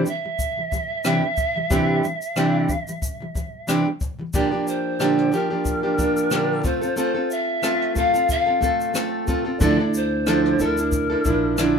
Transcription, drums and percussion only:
0.06 shaker soft
0.39 kick medium
0.39 shaker medium
0.72 kick medium
0.72 shaker soft
1.04 cross-stick loud
1.04 shaker medium
1.37 kick medium
1.37 shaker soft
1.71 kick loud
1.71 shaker medium
2.04 shaker soft
2.22 shaker soft
2.36 cross-stick medium
2.36 shaker medium
2.69 kick medium
2.69 shaker soft
2.88 shaker soft
3.02 kick medium
3.02 shaker medium
3.35 kick medium
3.35 shaker soft
3.68 cross-stick medium
3.68 shaker medium
4.01 kick medium
4.01 shaker soft
4.34 kick loud
4.34 shaker medium
4.68 shaker soft
5.00 cross-stick medium
5.00 shaker medium
5.18 cross-stick soft
5.33 shaker soft
5.65 kick medium
5.65 shaker medium
5.99 kick medium
5.99 shaker soft
6.17 shaker soft
6.31 cross-stick loud
6.31 shaker medium
6.64 kick medium
6.64 shaker soft
6.82 shaker soft
6.97 shaker medium
7.31 shaker soft
7.63 cross-stick loud
7.63 shaker medium
7.81 cross-stick soft
7.96 kick medium
7.96 shaker soft
8.15 shaker soft
8.29 kick medium
8.29 shaker medium
8.62 kick medium
8.62 shaker soft
8.81 shaker soft
8.95 cross-stick loud
8.95 shaker medium
9.27 kick medium
9.27 shaker soft
9.61 kick loud
9.61 shaker medium
9.94 shaker medium
10.27 cross-stick loud
10.27 shaker medium
10.45 cross-stick soft
10.59 shaker soft
10.78 shaker soft
10.92 kick medium
10.92 shaker medium
11.25 kick medium
11.25 shaker medium
11.58 cross-stick loud
11.58 shaker medium

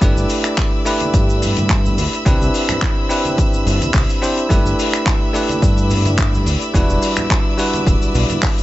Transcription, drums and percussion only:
0.01 kick loud
0.01 closed hi-hat medium
0.01 shaker medium
0.17 shaker soft
0.30 open hi-hat loud
0.30 shaker medium
0.44 finger snap medium
0.44 closed hi-hat medium
0.44 shaker medium
0.58 kick loud
0.58 clap loud
0.58 closed hi-hat medium
0.58 shaker medium
0.86 open hi-hat loud
0.86 shaker medium
1.00 closed hi-hat medium
1.00 high conga medium
1.00 shaker medium
1.14 kick loud
1.14 closed hi-hat medium
1.14 shaker medium
1.30 shaker medium
1.42 open hi-hat loud
1.42 low conga medium
1.42 shaker medium
1.57 closed hi-hat medium
1.57 high conga loud
1.57 shaker soft
1.70 kick loud
1.70 clap loud
1.70 closed hi-hat medium
1.70 shaker medium
1.85 low conga medium
1.85 shaker soft
1.98 open hi-hat loud
1.98 shaker medium
2.13 closed hi-hat medium
2.13 shaker soft
2.26 kick loud
2.26 closed hi-hat medium
2.26 shaker medium
2.42 shaker soft
2.54 open hi-hat loud
2.54 shaker medium
2.69 finger snap medium
2.69 closed hi-hat medium
2.69 low conga medium
2.69 shaker soft
2.82 kick loud
2.82 clap loud
2.82 closed hi-hat medium
2.82 shaker medium
3.10 open hi-hat loud
3.10 shaker medium
3.25 closed hi-hat medium
3.25 high conga medium
3.25 shaker medium
3.38 kick loud
3.38 closed hi-hat medium
3.38 shaker medium
3.54 shaker soft
3.67 open hi-hat loud
3.67 shaker medium
3.81 closed hi-hat medium
3.81 high conga medium
3.81 low conga medium
3.81 shaker medium
3.94 kick loud
3.94 clap loud
3.94 open hi-hat medium
3.94 shaker medium
4.10 shaker soft
4.22 open hi-hat loud
4.22 shaker medium
4.38 closed hi-hat medium
4.38 shaker soft
4.50 kick loud
4.50 closed hi-hat medium
4.50 shaker medium
4.66 shaker soft
4.79 open hi-hat loud
4.79 shaker medium
4.93 finger snap medium
4.93 closed hi-hat medium
4.93 shaker medium
5.06 kick loud
5.06 clap loud
5.06 closed hi-hat medium
5.06 shaker medium
5.34 open hi-hat loud
5.34 shaker medium
5.49 closed hi-hat medium
5.49 high conga medium
5.49 shaker medium
5.62 kick loud
5.62 closed hi-hat medium
5.62 shaker medium
5.78 shaker soft
5.90 open hi-hat loud
5.90 low conga medium
5.90 shaker medium
6.05 closed hi-hat medium
6.05 high conga medium
6.05 shaker medium
6.18 kick loud
6.18 clap loud
6.18 closed hi-hat medium
6.18 shaker medium
6.34 low conga medium
6.34 shaker soft
6.46 open hi-hat loud
6.46 shaker medium
6.61 closed hi-hat medium
6.61 shaker medium
6.74 kick loud
6.74 closed hi-hat medium
6.74 shaker medium
6.90 shaker medium
7.02 open hi-hat loud
7.02 shaker medium
7.17 finger snap medium
7.17 closed hi-hat medium
7.17 low conga medium
7.17 shaker medium
7.30 kick loud
7.30 clap loud
7.30 closed hi-hat medium
7.30 shaker medium
7.58 open hi-hat loud
7.58 shaker medium
7.73 closed hi-hat medium
7.73 high conga medium
7.73 shaker soft
7.87 kick loud
7.87 closed hi-hat medium
7.87 shaker medium
8.02 shaker medium
8.15 open hi-hat loud
8.15 shaker medium
8.29 closed hi-hat medium
8.29 high conga medium
8.29 low conga medium
8.29 shaker soft
8.43 kick loud
8.43 clap loud
8.43 open hi-hat medium
8.43 shaker medium
8.58 shaker medium

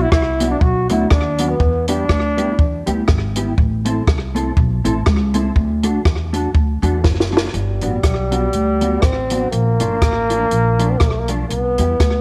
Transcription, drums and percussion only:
0.12 kick loud
0.12 cross-stick loud
0.40 closed hi-hat medium
0.61 kick loud
0.89 closed hi-hat medium
1.10 kick loud
1.10 cross-stick loud
1.38 closed hi-hat medium
1.60 kick loud
1.88 closed hi-hat medium
2.09 kick loud
2.09 cross-stick loud
2.38 closed hi-hat medium
2.59 kick loud
2.87 closed hi-hat medium
3.08 kick loud
3.08 cross-stick loud
3.36 closed hi-hat loud
3.58 kick loud
3.85 closed hi-hat medium
4.07 kick loud
4.07 cross-stick loud
4.36 closed hi-hat medium
4.57 kick loud
4.85 closed hi-hat medium
5.06 kick loud
5.06 cross-stick loud
5.34 closed hi-hat medium
5.56 kick loud
5.83 closed hi-hat medium
6.05 kick loud
6.05 cross-stick loud
6.34 closed hi-hat medium
6.55 kick loud
6.83 closed hi-hat medium
7.04 kick loud
7.04 snare medium
7.20 snare medium
7.37 snare loud
7.54 closed hi-hat medium
7.81 closed hi-hat medium
8.03 kick loud
8.03 cross-stick loud
8.03 closed hi-hat medium
8.32 closed hi-hat medium
8.53 closed hi-hat medium
8.81 closed hi-hat medium
9.02 kick loud
9.02 cross-stick loud
9.02 closed hi-hat medium
9.30 closed hi-hat medium
9.52 closed hi-hat medium
9.80 closed hi-hat medium
10.02 kick loud
10.02 cross-stick loud
10.02 closed hi-hat medium
10.30 closed hi-hat medium
10.51 closed hi-hat medium
10.79 closed hi-hat medium
11.00 kick loud
11.00 cross-stick medium
11.00 closed hi-hat medium
11.28 closed hi-hat medium
11.50 closed hi-hat medium
11.78 closed hi-hat medium
12.00 kick loud
12.00 cross-stick loud
12.00 closed hi-hat medium

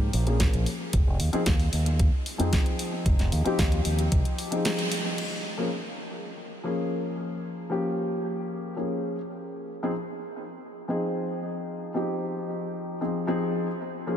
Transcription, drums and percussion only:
0.13 open hi-hat loud
0.27 closed hi-hat soft
0.40 kick loud
0.40 snare loud
0.40 closed hi-hat medium
0.53 closed hi-hat soft
0.66 open hi-hat loud
0.93 kick loud
0.93 closed hi-hat medium
1.20 open hi-hat loud
1.33 closed hi-hat soft
1.46 kick loud
1.46 snare loud
1.46 closed hi-hat medium
1.60 open hi-hat medium
1.73 open hi-hat loud
1.86 closed hi-hat medium
1.99 kick loud
1.99 closed hi-hat medium
2.26 open hi-hat medium
2.40 closed hi-hat medium
2.53 kick loud
2.53 snare loud
2.53 closed hi-hat medium
2.66 closed hi-hat soft
2.79 open hi-hat loud
3.06 kick loud
3.06 closed hi-hat medium
3.19 snare soft
3.19 closed hi-hat soft
3.32 open hi-hat loud
3.46 closed hi-hat soft
3.59 kick loud
3.59 snare loud
3.59 closed hi-hat medium
3.72 closed hi-hat soft
3.85 open hi-hat loud
3.99 closed hi-hat medium
4.12 kick loud
4.12 closed hi-hat medium
4.25 closed hi-hat soft
4.38 open hi-hat loud
4.52 closed hi-hat medium
4.65 snare loud
4.65 closed hi-hat medium
4.79 closed hi-hat soft
4.92 open hi-hat loud
5.18 crash medium

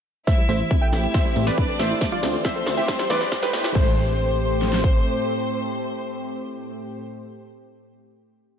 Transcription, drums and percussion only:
0.27 kick loud
0.27 snare soft
0.27 closed hi-hat soft
0.38 closed hi-hat soft
0.49 open hi-hat loud
0.60 closed hi-hat soft
0.71 kick loud
0.71 closed hi-hat medium
0.82 closed hi-hat soft
0.93 snare medium
0.93 open hi-hat loud
1.03 closed hi-hat medium
1.14 kick loud
1.14 snare medium
1.14 closed hi-hat medium
1.25 closed hi-hat soft
1.36 open hi-hat medium
1.47 snare medium
1.47 closed hi-hat medium
1.58 kick loud
1.58 closed hi-hat medium
1.69 closed hi-hat soft
1.79 snare medium
1.79 open hi-hat loud
1.90 closed hi-hat medium
2.01 kick loud
2.01 snare medium
2.01 closed hi-hat soft
2.12 closed hi-hat soft
2.23 snare medium
2.23 open hi-hat loud
2.34 closed hi-hat soft
2.45 kick loud
2.45 snare medium
2.45 closed hi-hat soft
2.56 closed hi-hat soft
2.66 snare medium
2.66 open hi-hat loud
2.77 closed hi-hat medium
2.88 kick loud
2.88 snare medium
2.88 closed hi-hat medium
2.99 snare medium
2.99 closed hi-hat soft
3.10 snare loud
3.10 open hi-hat loud
3.21 snare medium
3.21 closed hi-hat medium
3.32 kick loud
3.32 snare loud
3.32 closed hi-hat soft
3.43 snare loud
3.43 closed hi-hat soft
3.53 snare loud
3.53 open hi-hat loud
3.64 snare medium
3.64 closed hi-hat medium
3.75 kick loud
3.75 crash medium
4.62 snare medium
4.73 snare medium
4.84 kick medium

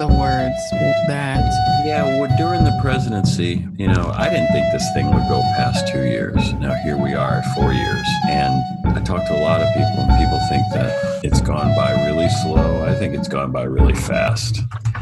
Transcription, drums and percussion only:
0.09 taiko medium
0.09 taiko low-mid medium
0.09 taiko high medium
0.25 taiko high soft
0.40 taiko high soft
0.72 taiko low-mid medium
0.72 taiko high medium
0.88 taiko high soft
1.04 taiko high soft
1.20 taiko high soft
1.35 taiko medium
1.35 taiko low-mid medium
1.35 taiko mid medium
1.35 taiko high soft
1.50 taiko high soft
1.67 taiko low-mid medium
1.67 taiko mid medium
1.67 taiko high soft
1.97 taiko high medium
2.14 taiko high soft
2.29 taiko low-mid medium
2.29 taiko mid medium
2.29 taiko high soft
2.44 taiko high soft
2.60 taiko medium
2.60 taiko low-mid medium
2.60 taiko mid medium
2.60 taiko high medium
2.77 taiko high soft
2.92 taiko low-mid medium
2.92 taiko mid medium
2.92 taiko high medium
3.09 taiko high soft
3.24 taiko low-mid medium
3.24 taiko mid medium
3.24 taiko high medium
3.40 taiko high soft
3.56 taiko high medium
3.72 taiko high soft
3.86 taiko medium
3.86 taiko low-mid medium
3.86 taiko high medium
3.86 high woodblock medium
4.18 taiko high medium
4.33 taiko high medium
4.50 taiko low-mid medium
4.50 taiko high medium
4.50 high woodblock soft
4.65 taiko low-mid medium
4.80 taiko low-mid medium
4.80 taiko high soft
4.96 taiko low-mid medium
4.96 taiko high soft
5.11 taiko medium
5.11 taiko low-mid medium
5.11 taiko high medium
5.11 high woodblock medium
5.43 taiko low-mid medium
5.43 taiko high soft
5.43 high woodblock soft
5.58 taiko low-mid medium
5.58 taiko high soft
5.75 taiko high medium
5.75 high woodblock soft
6.05 taiko high soft
6.21 taiko high medium
6.36 taiko loud
6.36 taiko mid medium
6.36 taiko high medium
6.36 high woodblock medium
6.68 taiko high soft
6.84 taiko high soft
6.98 taiko mid medium
6.98 taiko high medium
6.98 high woodblock soft
7.14 taiko mid medium
7.30 taiko mid medium
7.30 taiko high soft
7.46 taiko mid medium
7.46 taiko high medium
7.60 taiko medium
7.60 taiko mid medium
7.60 taiko high medium
7.60 high woodblock medium
7.92 taiko mid medium
7.92 taiko high soft
7.92 high woodblock soft
8.07 taiko mid medium
8.07 taiko high medium
8.24 taiko high medium
8.24 high woodblock soft
8.55 taiko high soft
8.70 taiko high medium
8.84 taiko medium
8.84 taiko low-mid medium
8.84 taiko high medium
8.84 high woodblock medium
9.17 taiko high soft
9.33 taiko high medium
9.47 taiko low-mid medium
9.47 taiko high medium
9.47 high woodblock soft
9.63 taiko low-mid medium
9.78 taiko low-mid medium
9.78 taiko high soft
9.94 taiko high soft
10.08 taiko medium
10.08 taiko low-mid medium
10.08 taiko high medium
10.08 high woodblock medium
10.25 taiko low-mid medium
10.41 taiko low-mid medium
10.41 taiko high soft
10.41 high woodblock soft
10.55 taiko low-mid medium
10.55 taiko high soft
10.71 taiko high medium
10.71 high woodblock soft
11.03 taiko high soft
11.32 taiko loud
11.32 taiko low-mid loud
11.32 taiko mid medium
11.32 taiko high medium
11.32 high woodblock medium
11.63 taiko low-mid medium
11.63 taiko mid medium
11.63 taiko high soft
11.81 taiko high soft
11.95 taiko high medium
11.95 high woodblock soft
12.25 taiko low-mid medium
12.25 taiko mid medium
12.25 taiko high soft
12.42 taiko high soft
12.55 taiko loud
12.55 taiko low-mid medium
12.55 taiko mid medium
12.55 taiko high medium
12.55 high woodblock medium
12.87 taiko low-mid loud
12.87 taiko mid medium
12.87 high woodblock soft
13.03 taiko high medium
13.18 taiko high medium
13.18 high woodblock soft
13.49 taiko high soft
13.65 taiko high medium
13.78 taiko loud
13.78 taiko low-mid medium
13.78 taiko high medium
13.78 high woodblock soft
14.11 taiko high medium

